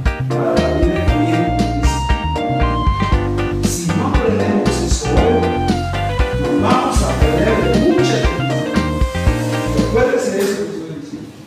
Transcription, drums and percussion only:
0.06 kick, closed hi-hat
0.31 closed hi-hat
0.57 snare, closed hi-hat, tambourine
0.82 kick, closed hi-hat
1.08 kick, closed hi-hat
1.34 closed hi-hat
1.59 snare, closed hi-hat, tambourine
1.84 kick, closed hi-hat
2.10 kick, closed hi-hat
2.36 closed hi-hat
2.61 kick
2.87 kick
3.02 snare
3.12 kick, closed hi-hat
3.38 closed hi-hat
3.63 snare, closed hi-hat, tambourine
3.89 closed hi-hat
4.14 kick, closed hi-hat
4.40 closed hi-hat
4.66 snare, closed hi-hat, tambourine
4.91 kick, closed hi-hat
5.17 kick, closed hi-hat
5.43 closed hi-hat
5.68 snare, closed hi-hat, tambourine
5.94 closed hi-hat
6.19 kick, closed hi-hat
6.45 closed hi-hat
6.70 snare, closed hi-hat, tambourine
6.96 kick, closed hi-hat
7.22 kick, closed hi-hat
7.48 closed hi-hat
7.74 snare, closed hi-hat, tambourine
7.99 closed hi-hat
8.24 kick, closed hi-hat
8.50 closed hi-hat
8.76 snare, closed hi-hat, tambourine
9.01 kick, closed hi-hat
9.27 kick, closed hi-hat
9.52 closed hi-hat
9.77 snare, closed hi-hat, tambourine

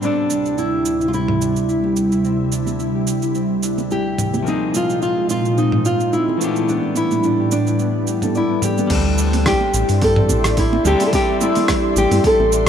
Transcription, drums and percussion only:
0.02 cabasa
0.30 muted conga, cabasa
0.46 cabasa
0.58 cabasa
0.85 cabasa
1.01 cabasa
1.13 cabasa
1.28 mid tom, muted conga
1.41 cabasa
1.56 cabasa
1.69 cabasa
1.84 muted conga, high conga
1.96 cabasa
2.12 cabasa
2.24 cabasa
2.52 cabasa
2.67 high conga, cabasa
2.80 cabasa
3.07 cabasa
3.22 cabasa
3.35 cabasa
3.63 cabasa
3.78 muted conga, cabasa
3.91 cabasa
4.18 mid tom, cabasa
4.34 high conga, cabasa
4.46 cabasa
4.74 muted conga, cabasa
4.90 cabasa
5.02 cabasa
5.29 cabasa
5.45 cabasa
5.58 cabasa
5.72 mid tom, muted conga
5.85 cabasa
6.00 cabasa
6.13 cabasa
6.28 muted conga, high conga
6.41 cabasa
6.56 cabasa
6.68 cabasa
6.95 muted conga, cabasa
7.11 high conga, cabasa
7.23 cabasa
7.51 muted conga, cabasa
7.67 cabasa
7.79 cabasa
8.07 cabasa
8.22 mid tom, muted conga, cabasa
8.35 cabasa
8.62 mid tom, cabasa
8.78 high conga, cabasa
8.90 kick, open hi-hat, crash, muted conga, cabasa
9.18 cabasa
9.33 open hi-hat, muted conga, cabasa
9.46 kick, cross-stick, open hi-hat, cabasa
9.61 muted conga
9.74 cabasa
9.89 open hi-hat, cabasa
10.02 kick, open hi-hat, muted conga, cabasa
10.16 mid tom
10.29 muted conga, cabasa
10.44 cross-stick, open hi-hat, cabasa
10.57 kick, open hi-hat, cabasa
10.73 muted conga, high conga
10.85 low conga, cabasa
11.00 open hi-hat, muted conga, cabasa
11.13 kick, open hi-hat, cabasa
11.41 muted conga, cabasa
11.55 open hi-hat, high conga, cabasa
11.68 kick, cross-stick, open hi-hat, muted conga, cabasa
11.96 cabasa
12.11 open hi-hat, muted conga, cabasa
12.24 kick, open hi-hat, cabasa
12.40 muted conga
12.52 cabasa

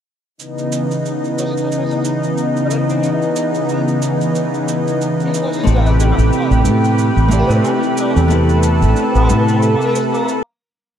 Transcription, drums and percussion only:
0.39 cabasa
0.58 cabasa
0.72 cabasa
0.91 cabasa
1.05 cabasa
1.24 cabasa
1.38 cabasa
1.57 cabasa
1.72 cabasa
1.91 cabasa
2.05 cabasa
2.23 cabasa
2.37 cabasa
2.57 cabasa
2.71 cabasa
2.89 cabasa
3.03 cabasa
3.22 cabasa
3.36 cabasa
3.54 cabasa
3.69 cabasa
3.88 cabasa
4.02 cabasa
4.21 cabasa
4.35 cabasa
4.54 cabasa
4.68 cabasa
4.87 cabasa
5.01 cabasa
5.20 cabasa
5.34 cabasa
5.53 cabasa
5.67 cabasa
5.86 cabasa
6.00 cabasa
6.19 cabasa
6.33 cabasa
6.51 cabasa
6.65 cabasa
6.84 cabasa
6.98 cabasa
7.17 cabasa
7.31 cabasa
7.50 cabasa
7.64 cabasa
7.83 cabasa
7.97 cabasa
8.16 cabasa
8.30 cabasa
8.49 cabasa
8.63 cabasa
8.82 cabasa
8.96 cabasa
9.15 cabasa
9.29 cabasa
9.48 cabasa
9.62 cabasa
9.81 cabasa
9.95 cabasa
10.14 cabasa
10.28 cabasa

